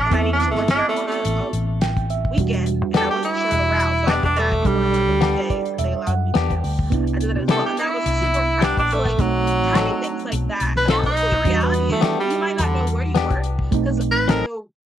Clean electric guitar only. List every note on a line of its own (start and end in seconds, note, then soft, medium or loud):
2.94 3.12 B3 medium
2.94 3.13 D4 medium
2.94 3.14 G4 medium
4.07 4.26 B3 medium
4.07 4.26 D4 medium
4.07 4.27 G4 medium
5.21 5.39 B3 medium
5.21 5.40 D4 medium
5.21 5.40 G4 medium
6.34 6.52 B3 medium
6.34 6.53 D4 medium
6.34 6.54 G4 medium
7.48 7.66 G3 medium
7.48 7.67 B3 medium
7.48 7.67 E4 medium
7.48 7.67 G4 medium
8.61 8.79 G3 medium
8.61 8.80 B3 medium
8.61 8.80 E4 medium
8.61 8.81 G4 medium
9.74 9.93 F#3 medium
9.74 9.93 C4 medium
9.74 9.94 D#4 medium
9.74 9.94 A4 medium
10.88 11.06 F#3 medium
10.88 11.06 C4 medium
10.88 11.07 D#4 medium
10.88 11.07 A4 medium
12.01 12.19 B3 medium
12.01 12.20 D4 medium
12.01 12.21 G4 medium
13.15 13.33 B3 medium
13.15 13.34 D4 medium
13.15 13.34 G4 medium
14.28 14.46 F#3 medium
14.28 14.46 C4 medium
14.28 14.46 D#4 medium
14.28 14.46 A4 medium